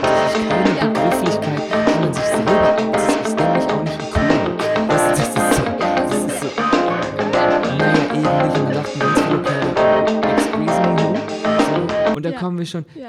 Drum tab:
CC |x---------------|----------------|----------------|----------------|
HH |--x-x-x-x-o-x-x-|x-x-x-x-x-o-x-x-|x-x-x-x-x-o-x-x-|x-x-x-x-x-o-x-x-|
SD |-o--o----o--o--o|-o--o----o--o--o|-o--o----o--o--o|-o--o----o--o--o|
BD |o--o---o------o-|o--o--o--------o|o--o---o------o-|o--o--o--------o|

CC |----------------|
HH |x-x-x-x-x-o-x-x-|
SD |----o----o--o--o|
BD |o--o---o------o-|